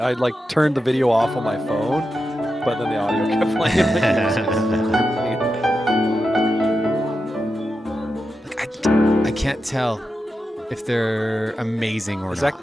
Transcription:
1.20 1.67 D3 soft
1.20 1.43 D4 soft
1.20 3.05 F#4 soft
1.20 1.44 F#5 medium
1.44 1.91 D4 soft
1.44 1.68 E5 medium
1.68 2.14 D3 soft
1.68 1.92 D5 medium
1.92 2.38 D4 soft
1.92 2.15 G5 medium
2.15 2.61 D3 soft
2.15 2.39 F#5 medium
2.38 2.84 D4 soft
2.38 2.62 E5 medium
2.62 3.08 D3 soft
2.62 2.86 F#5 medium
2.85 3.09 D4 soft
2.85 3.09 G5 medium
3.09 3.55 A2 soft
3.09 4.90 C#4 soft
3.09 4.91 E4 soft
3.09 3.32 A5 medium
3.32 3.78 A3 soft
3.32 3.55 G5 medium
3.56 4.01 A2 soft
3.56 3.79 F#5 medium
3.79 4.24 A3 soft
3.79 4.00 E5 medium
4.02 4.47 A2 medium
4.02 4.25 E5 medium
4.24 4.70 A3 soft
4.24 4.48 D5 medium
4.48 4.93 A2 medium
4.48 4.94 C#5 medium
4.71 4.94 A3 medium
4.94 5.39 B2 medium
4.94 5.83 D4 soft
4.94 5.84 G4 soft
4.94 5.17 F#5 loud
5.17 5.63 B3 medium
5.17 5.40 E5 medium
5.40 5.86 B2 medium
5.40 5.64 D5 medium
5.64 5.87 B3 medium
5.64 5.87 G5 medium
5.87 6.34 A2 medium
5.87 6.33 D4 soft
5.87 6.33 F#4 soft
5.87 6.23 F#5 loud
6.12 6.35 A3 medium
6.24 6.36 E5 medium
6.35 6.84 A2 medium
6.35 6.82 C#4 soft
6.35 6.82 G4 soft
6.35 6.60 F#5 medium
6.60 6.84 A3 soft
6.60 6.83 E5 medium
6.84 7.20 D3 soft
6.84 7.25 D4 soft
6.84 7.25 F#4 soft
6.84 7.35 E5 medium
7.34 7.70 A2 soft
7.34 8.34 D5 soft
7.85 8.20 D2 soft
8.84 9.12 D2 medium
8.84 9.12 A2 medium
8.84 9.12 F#3 medium
8.84 9.12 A3 medium
8.84 9.12 D4 medium
8.84 9.12 F#4 medium

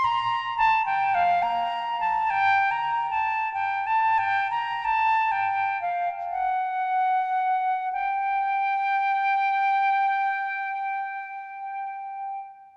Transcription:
0.04 0.57 A#5 medium
0.58 0.85 A5 loud
0.86 1.16 G5 medium
1.15 1.44 F5 medium
1.43 2.00 A#5 medium
2.00 2.32 A5 medium
2.30 2.73 G5 loud
2.71 3.10 A#5 medium
3.11 3.52 A5 medium
3.54 3.88 G5 medium
3.87 4.20 A5 medium
4.18 4.50 G5 medium
4.51 4.86 A#5 medium
4.85 5.33 A5 medium
5.32 5.80 G5 medium
5.82 6.09 F5 medium
6.31 7.89 F#5 medium
7.93 12.40 G5 medium

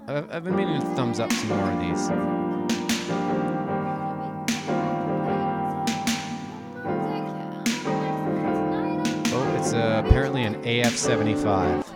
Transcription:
0.49 1.47 F3 medium
0.49 1.47 G3 medium
0.49 1.48 A#3 medium
0.49 1.48 D4 medium
0.53 1.49 G4 medium
1.30 finger snap medium
1.30 snare loud
1.49 1.87 F3 medium
1.49 1.87 G3 medium
1.49 1.88 A#3 medium
1.49 1.88 D4 medium
1.49 1.88 F4 medium
1.89 2.06 F3 medium
1.89 2.07 G3 medium
1.89 2.08 A#3 medium
1.89 2.08 D4 medium
1.89 2.08 G4 medium
2.08 3.06 F3 medium
2.08 3.06 G3 medium
2.08 3.07 A#3 medium
2.08 3.07 D4 medium
2.08 3.08 G4 medium
2.69 snare medium
2.89 finger snap medium
2.89 snare loud
3.08 3.26 F3 medium
3.08 3.27 G3 medium
3.08 3.27 A#3 medium
3.08 3.27 D4 medium
3.08 3.27 G4 medium
3.28 3.65 D#3 medium
3.28 3.66 G3 medium
3.28 3.66 A#3 medium
3.28 3.67 C4 medium
3.28 3.67 G4 medium
3.67 4.65 D#3 medium
3.67 4.65 G3 medium
3.67 4.66 A#3 medium
3.67 4.66 C4 medium
3.71 4.67 G4 medium
4.48 finger snap medium
4.48 snare loud
4.67 5.05 D#3 medium
4.67 5.05 G3 medium
4.67 5.06 A#3 medium
4.67 5.06 C4 medium
4.67 5.06 F4 medium
5.07 5.24 D#3 medium
5.07 5.25 G3 medium
5.07 5.25 A#3 medium
5.07 5.26 C4 medium
5.07 5.26 G4 medium
5.26 6.24 D#3 medium
5.26 6.24 G3 medium
5.26 6.25 A#3 medium
5.26 6.25 C4 medium
5.30 6.26 G4 medium
5.87 snare medium
6.07 finger snap medium
6.07 snare loud
6.85 7.83 D#3 medium
6.85 7.83 G3 medium
6.85 7.84 A3 medium
6.85 7.84 C4 medium
6.89 7.85 F4 medium
7.66 finger snap medium
7.66 snare loud
7.85 8.23 D#3 medium
7.85 8.23 G3 medium
7.85 8.23 A3 medium
7.85 8.24 C4 medium
7.85 8.24 D#4 medium
8.25 8.42 D#3 medium
8.25 8.43 G3 medium
8.25 8.43 A3 medium
8.25 8.44 C4 medium
8.25 8.44 F4 medium
8.44 9.42 D#3 medium
8.44 9.42 G3 medium
8.44 9.43 A3 medium
8.44 9.43 C4 medium
8.44 9.44 F4 medium
9.05 snare medium
9.25 finger snap medium
9.25 snare loud
9.44 9.62 D#3 medium
9.44 9.62 G3 medium
9.44 9.62 A3 medium
9.44 9.63 C4 medium
9.44 9.63 F4 medium
9.64 10.02 D#3 medium
9.64 10.02 G3 medium
9.64 10.02 A3 medium
9.64 10.03 C4 medium
9.64 10.03 F4 medium
10.03 11.01 D3 medium
10.03 11.01 F#3 medium
10.03 11.02 A3 medium
10.03 11.02 C4 medium
10.03 11.03 F#4 medium
10.84 finger snap medium
10.84 snare loud
11.03 11.41 D3 medium
11.03 11.41 F#3 medium
11.03 11.41 A3 medium
11.03 11.42 C4 medium
11.03 11.42 D4 medium
11.43 11.60 D3 medium
11.43 11.61 F#3 medium
11.43 11.61 A3 medium
11.43 11.61 C4 medium
11.43 11.62 F#4 medium
11.61 11.82 D3 medium
11.61 11.82 F#3 medium
11.61 11.82 A3 medium
11.61 11.82 C4 medium
11.65 11.82 F#4 medium

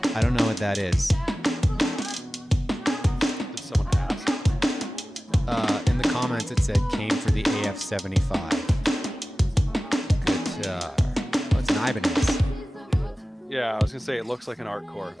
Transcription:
0.04 snare medium
0.04 closed hi-hat medium
0.22 kick loud
0.22 closed hi-hat medium
0.40 snare loud
0.40 closed hi-hat medium
0.57 closed hi-hat medium
0.75 closed hi-hat medium
0.92 kick medium
0.92 closed hi-hat medium
1.10 kick loud
1.10 closed hi-hat medium
1.28 snare medium
1.46 snare medium
1.46 closed hi-hat medium
1.63 kick loud
1.63 closed hi-hat medium
1.81 snare loud
1.81 closed hi-hat medium
1.98 snare soft
1.98 closed hi-hat soft
2.02 closed hi-hat soft
2.05 closed hi-hat soft
2.08 closed hi-hat soft
2.10 closed hi-hat medium
2.14 closed hi-hat medium
2.16 closed hi-hat medium
2.34 closed hi-hat medium
2.51 kick loud
2.51 closed hi-hat medium
2.69 snare medium
2.87 snare medium
2.87 closed hi-hat medium
3.04 kick loud
3.04 snare soft
3.04 closed hi-hat medium
3.22 snare loud
3.22 closed hi-hat medium
3.25 closed hi-hat medium
3.27 closed hi-hat soft
3.29 closed hi-hat soft
3.40 snare soft
3.57 closed hi-hat medium
3.75 kick medium
3.75 closed hi-hat medium
3.92 kick loud
3.92 closed hi-hat medium
4.10 snare soft
4.28 snare medium
4.28 closed hi-hat medium
4.45 kick loud
4.45 closed hi-hat medium
4.63 snare loud
4.63 closed hi-hat medium
4.81 snare soft
4.81 closed hi-hat medium
4.98 closed hi-hat medium
5.16 closed hi-hat medium
5.34 kick loud
5.34 closed hi-hat medium
5.52 snare soft
5.57 snare soft
5.64 snare soft
5.69 snare medium
5.69 closed hi-hat medium
5.87 kick loud
5.87 snare soft
5.87 closed hi-hat medium
6.05 snare loud
6.05 closed hi-hat medium
6.22 snare soft
6.22 closed hi-hat medium
6.40 closed hi-hat medium
6.57 kick medium
6.57 closed hi-hat medium
6.75 kick loud
6.75 closed hi-hat medium
6.93 snare soft
7.11 snare medium
7.11 closed hi-hat medium
7.28 kick loud
7.28 closed hi-hat medium
7.46 snare loud
7.46 closed hi-hat medium
7.64 snare soft
7.64 closed hi-hat medium
7.81 closed hi-hat medium
7.99 closed hi-hat medium
8.16 kick loud
8.16 closed hi-hat medium
8.34 snare medium
8.52 snare medium
8.52 closed hi-hat medium
8.69 kick loud
8.69 snare soft
8.69 closed hi-hat medium
8.87 snare loud
8.87 closed hi-hat medium
9.04 snare soft
9.04 closed hi-hat medium
9.22 closed hi-hat medium
9.39 kick medium
9.39 closed hi-hat medium
9.57 kick loud
9.57 closed hi-hat medium
9.75 snare medium
9.93 snare medium
9.93 closed hi-hat medium
10.10 kick loud
10.10 closed hi-hat medium
10.28 snare loud
10.28 closed hi-hat medium
10.46 snare soft
10.46 closed hi-hat medium
10.63 closed hi-hat medium
10.81 closed hi-hat medium
10.98 kick loud
10.98 closed hi-hat medium
11.16 snare medium
11.16 closed hi-hat soft
11.34 snare medium
11.34 closed hi-hat medium
11.51 kick loud
11.51 snare soft
11.70 snare loud
11.70 closed hi-hat medium
11.87 snare soft
11.87 closed hi-hat medium
12.05 snare medium
12.05 closed hi-hat medium
12.17 snare medium
12.22 kick medium
12.22 closed hi-hat medium
12.28 snare medium
12.40 kick loud
12.93 kick loud
13.81 kick loud

